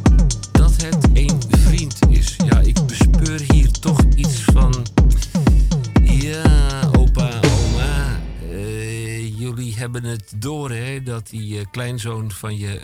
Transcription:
0.06 kick loud
0.06 closed hi-hat soft
0.19 closed hi-hat soft
0.19 mid tom medium
0.31 closed hi-hat medium
0.43 closed hi-hat soft
0.55 kick loud
0.55 closed hi-hat soft
0.55 mid tom medium
0.68 closed hi-hat soft
0.80 closed hi-hat medium
0.92 closed hi-hat soft
0.92 mid tom medium
1.04 kick loud
1.04 closed hi-hat soft
1.17 closed hi-hat soft
1.29 closed hi-hat medium
1.29 mid tom medium
1.42 closed hi-hat soft
1.53 kick loud
1.53 closed hi-hat soft
1.66 closed hi-hat soft
1.66 mid tom medium
1.78 closed hi-hat medium
1.91 closed hi-hat soft
2.03 kick loud
2.03 closed hi-hat soft
2.03 mid tom medium
2.15 closed hi-hat soft
2.27 closed hi-hat medium
2.40 closed hi-hat soft
2.40 mid tom medium
2.52 kick loud
2.52 closed hi-hat soft
2.65 closed hi-hat soft
2.76 closed hi-hat medium
2.76 mid tom medium
2.89 closed hi-hat soft
3.01 kick loud
3.01 closed hi-hat soft
3.14 closed hi-hat soft
3.14 mid tom medium
3.26 closed hi-hat medium
3.38 closed hi-hat soft
3.50 kick loud
3.50 closed hi-hat soft
3.50 mid tom medium
3.63 closed hi-hat soft
3.75 closed hi-hat medium
3.87 closed hi-hat soft
3.87 mid tom medium
3.99 kick loud
3.99 closed hi-hat soft
4.12 closed hi-hat soft
4.24 closed hi-hat medium
4.24 mid tom medium
4.37 closed hi-hat soft
4.48 kick loud
4.48 closed hi-hat soft
4.61 closed hi-hat soft
4.61 mid tom medium
4.73 closed hi-hat medium
4.86 closed hi-hat soft
4.98 kick loud
4.98 closed hi-hat soft
4.98 mid tom medium
5.10 closed hi-hat soft
5.22 closed hi-hat medium
5.35 closed hi-hat soft
5.35 mid tom medium
5.47 kick loud
5.47 closed hi-hat soft
5.60 closed hi-hat soft
5.71 closed hi-hat medium
5.71 mid tom medium
5.84 closed hi-hat soft
5.96 kick loud
5.96 closed hi-hat soft
6.09 closed hi-hat soft
6.09 mid tom medium
6.21 closed hi-hat medium
6.33 closed hi-hat soft
6.45 kick loud
6.45 closed hi-hat soft
6.45 mid tom medium
6.58 closed hi-hat soft
6.70 closed hi-hat medium
6.83 closed hi-hat soft
6.83 mid tom medium
6.94 kick loud
6.94 closed hi-hat soft
7.07 closed hi-hat soft
7.19 closed hi-hat medium
7.19 mid tom medium
7.32 closed hi-hat soft
7.44 snare loud
7.44 floor tom medium
7.44 crash medium
7.44 impact medium

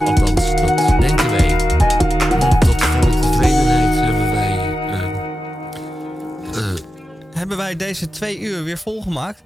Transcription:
0.00 0.36 D#3 loud
0.00 0.15 D#4 medium
0.00 0.37 D#4 loud
0.00 0.37 F#4 loud
0.00 0.38 A#4 loud
0.00 0.33 F#5 loud
0.00 0.14 G#5 medium
0.07 closed hi-hat medium
0.17 0.36 D#1 loud
0.17 closed hi-hat medium
0.27 closed hi-hat loud
0.36 0.67 D#1 loud
0.36 0.94 D#3 loud
0.36 0.94 D#4 loud
0.36 3.40 D#4 medium
0.36 0.95 F#4 loud
0.36 3.40 F#4 medium
0.36 3.40 A#4 medium
0.36 0.95 A#4 loud
0.36 0.66 F5 loud
0.36 1.15 F#5 loud
0.36 closed hi-hat medium
0.47 closed hi-hat medium
0.58 closed hi-hat medium
0.68 0.76 F#5 medium
0.68 closed hi-hat medium
0.78 0.95 G#5 medium
0.78 closed hi-hat medium
0.88 0.98 D#1 loud
0.88 closed hi-hat medium
0.98 1.18 D#1 loud
0.98 1.75 D#3 medium
0.98 1.75 D#4 medium
0.98 1.75 F#4 medium
0.98 1.75 A#4 medium
0.98 1.16 A#5 medium
1.09 closed hi-hat medium
1.19 1.76 F5 loud
1.19 1.36 B5 medium
1.19 clap loud
1.19 closed hi-hat medium
1.29 closed hi-hat medium
1.39 1.71 D#1 loud
1.39 1.78 A#5 medium
1.39 closed hi-hat medium
1.49 closed hi-hat medium
1.60 closed hi-hat medium
1.70 1.80 D#2 loud
1.70 closed hi-hat medium
1.80 2.00 D#1 loud
1.80 1.99 D#5 medium
1.80 1.97 G#5 medium
1.80 closed hi-hat medium
1.90 closed hi-hat medium
2.00 2.49 D#1 loud
2.00 2.29 D#3 loud
2.00 2.29 D#4 loud
2.00 2.29 F#4 medium
2.00 2.29 A#4 loud
2.00 2.29 F5 loud
2.00 closed hi-hat medium
2.11 closed hi-hat medium
2.21 clap medium
2.21 closed hi-hat medium
2.30 2.98 D#3 medium
2.30 2.98 D#4 medium
2.30 2.98 F#4 medium
2.30 2.98 A#4 medium
2.30 2.40 F#5 medium
2.30 closed hi-hat medium
2.41 2.59 G#5 loud
2.41 closed hi-hat medium
2.51 2.84 D#1 loud
2.51 closed hi-hat medium
2.62 3.19 F#5 medium
2.62 2.79 A#5 medium
2.62 kick medium
2.62 open hi-hat medium
2.72 closed hi-hat medium
2.79 3.01 D#2 loud
2.79 2.99 B5 medium
2.79 clap loud
2.79 closed hi-hat medium
2.85 closed hi-hat medium
2.92 closed hi-hat medium
3.02 3.42 D#1 loud
3.02 3.40 D#3 medium
3.02 3.41 D#4 medium
3.02 3.43 F#4 medium
3.02 3.44 A#4 medium
3.02 3.20 A#5 medium
3.02 closed hi-hat medium
3.13 closed hi-hat medium
3.23 3.40 G#5 medium
3.23 closed hi-hat medium
3.33 closed hi-hat medium
3.41 5.23 D#1 loud
3.41 6.50 D#3 medium
3.41 6.52 D#4 medium
3.41 6.53 F#4 medium
3.41 6.53 A#4 medium
3.41 4.82 F#5 medium
3.41 6.53 F#5 medium
3.41 4.82 F#5 loud
3.41 crash medium
3.45 6.55 A#4 medium

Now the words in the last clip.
Althans, dat denken wij. Hm, tot volle tevredenheid hebben wij... eh, Hebben wij deze twee uur weer volgemaakt?